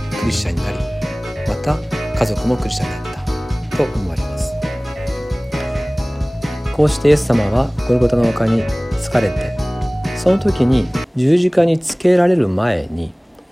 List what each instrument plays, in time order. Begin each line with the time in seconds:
Already playing: saxophone section C4 D#4 G#4, vibraphone C5
0.02 snare
0.11 upright piano G#3 C4 D#4 G#4 C5, clean electric guitar D#4 G#4 C5, snare, tambourine
0.23 fingered electric bass D#2, high tom
0.34 fingered electric bass G#2, mid tom, tambourine
0.46 floor tom
0.57 fingered electric bass B1, upright piano B3 D#4 F#4 A4, vibraphone D#5, kick, crash, tambourine
0.80 kick, closed hi-hat, tambourine
0.91 fingered electric bass G#1
1.01 fingered electric bass A1, upright piano B3 D#4 F#4 B4, clean electric guitar F#4 A4 D#5, vibraphone C#5, snare, closed hi-hat, tambourine
1.23 saxophone section D#4 F#4 A4, closed hi-hat, tambourine
1.36 fingered electric bass F#1, clean electric guitar F#4 A4 D#5
1.46 upright piano B3 D#4 F#4 G#4, saxophone section D#4 F#4 A4, vibraphone B4, kick, closed hi-hat, tambourine
1.68 fingered electric bass A1, saxophone section D#4 F#4 A4, vibraphone C#5, kick, closed hi-hat, tambourine
1.82 snare
1.91 fingered electric bass A1, upright piano B3 D#4 F#4 A4, saxophone section D#4 F#4 A4, clean electric guitar F#4 A4 D#5, vibraphone D#5, snare, closed hi-hat, tambourine
2.14 fingered electric bass A1, clean electric guitar F#4 A4 D#5, kick, open hi-hat, tambourine
2.35 fingered electric bass B1, upright piano B3 D#4 F#4 A4, vibraphone F#5, kick, closed hi-hat, tambourine
2.58 kick, closed hi-hat, tambourine
2.71 fingered electric bass G#1
2.80 fingered electric bass A1, upright piano B3 D#4 F#4, clean electric guitar F#4 A4 D#5, snare, closed hi-hat, tambourine
2.84 upright piano B4
3.04 saxophone section D#4 F#4 A4, closed hi-hat, tambourine
3.16 fingered electric bass F#1, snare
3.26 upright piano B3 D#4 F#4 A4, saxophone section D#4 F#4 A4, kick, closed hi-hat, tambourine
3.49 fingered electric bass A1, saxophone section D#4 F#4 A4, kick, closed hi-hat, tambourine
3.62 snare
3.71 fingered electric bass A1, upright piano B3 D#4 F#4 A4, saxophone section D#4 F#4 A4, clean electric guitar F#4 A4 D#5, snare, closed hi-hat, tambourine
3.94 fingered electric bass B1, kick, closed hi-hat, tambourine
4.16 fingered electric bass C#2, upright piano B3 C#4 E4, vibraphone D#5, kick, closed hi-hat, tambourine
4.21 upright piano G#4
4.39 kick, closed hi-hat, tambourine
4.52 fingered electric bass A1
4.62 fingered electric bass B1, upright piano B3 C#4 E4 B4, clean electric guitar G#4 B4 E5, vibraphone C#5, snare, closed hi-hat, tambourine
4.84 saxophone section C#4 E4 G#4, closed hi-hat, tambourine
4.96 fingered electric bass G#1, clean electric guitar G#4 B4 E5
5.07 upright piano B3 C#4 E4 F#4, saxophone section C#4 E4 G#4, vibraphone B4, kick, closed hi-hat, tambourine
5.30 fingered electric bass B1, saxophone section C#4 E4 G#4, kick, closed hi-hat, tambourine
5.34 vibraphone C#5
5.52 fingered electric bass B1, upright piano B3 C#4 E4 G#4, saxophone section C#4 E4 G#4, clean electric guitar G#4 B4 E5, vibraphone D#5, snare, closed hi-hat, tambourine
5.74 clean electric guitar G#4 B4 E5, kick, closed hi-hat, tambourine
5.87 fingered electric bass C#2
5.97 fingered electric bass C#2, upright piano B3 C#4 E4 G#4, vibraphone E5, kick, closed hi-hat, tambourine
6.20 kick, closed hi-hat, tambourine
6.33 fingered electric bass A1
6.42 fingered electric bass B1, upright piano B3 C#4 E4 G#4, clean electric guitar G#4 B4 E5, snare, closed hi-hat, tambourine
6.64 saxophone section C#4 E4 G#4, kick, closed hi-hat, tambourine
6.77 fingered electric bass G#1, snare
6.87 upright piano B3 C#4 E4 G#4, saxophone section C#4 E4 G#4, kick, closed hi-hat, tambourine
7.10 fingered electric bass B1, saxophone section C#4 E4 G#4, kick, closed hi-hat, tambourine
7.23 snare
7.32 fingered electric bass B1, upright piano B3 C#4 E4 G#4, saxophone section C#4 E4 G#4, clean electric guitar G#4 B4 E5, snare, closed hi-hat, tambourine
7.56 fingered electric bass A1, kick, open hi-hat, tambourine
7.77 fingered electric bass B1, upright piano B3 D#4 F#4 A4, vibraphone D#5, kick, closed hi-hat, tambourine
8.01 kick, closed hi-hat, tambourine
8.13 fingered electric bass G#1
8.22 fingered electric bass A1, upright piano B3 D#4 F#4 A4, clean electric guitar F#4 A4 D#5, snare, closed hi-hat, tambourine
8.26 vibraphone C#5
8.46 saxophone section D#4 F#4 A4, closed hi-hat, tambourine
8.58 fingered electric bass F#1, clean electric guitar F#4 A4 D#5, snare
8.67 upright piano B3 D#4 F#4 G#4, saxophone section D#4 F#4 A4, kick, closed hi-hat, tambourine
8.72 vibraphone B4
8.91 fingered electric bass A1, saxophone section D#4 F#4 A4, vibraphone C#5, kick, closed hi-hat, tambourine
9.12 fingered electric bass A1, upright piano B3 D#4 F#4 A4, saxophone section D#4 F#4 A4, clean electric guitar F#4 A4 D#5, snare, closed hi-hat, tambourine
9.17 vibraphone D#5
9.36 fingered electric bass B1, clean electric guitar F#4 A4 D#5, kick, open hi-hat, tambourine
9.57 fingered electric bass B1, upright piano B3 D#4 F#4 G#4, kick, closed hi-hat, tambourine
9.62 vibraphone F#5
9.82 kick, closed hi-hat, tambourine
9.93 fingered electric bass G#1
10.03 upright piano B3 D#4 F#4 A4, clean electric guitar F#4 A4 D#5, snare, closed hi-hat, tambourine
10.26 saxophone section D#4 F#4 A4, closed hi-hat, tambourine
10.39 fingered electric bass F#1
10.47 upright piano B3 D#4 F#4 A4, kick, closed hi-hat, tambourine
10.52 saxophone section D#4 F#4 A4
10.72 fingered electric bass A1, saxophone section D#4 F#4 A4, kick, closed hi-hat, tambourine
10.84 snare
10.93 fingered electric bass A1, upright piano B3 D#4 F#4 A4, saxophone section D#4 F#4 A4, clean electric guitar F#4 A4 D#5, snare, closed hi-hat, tambourine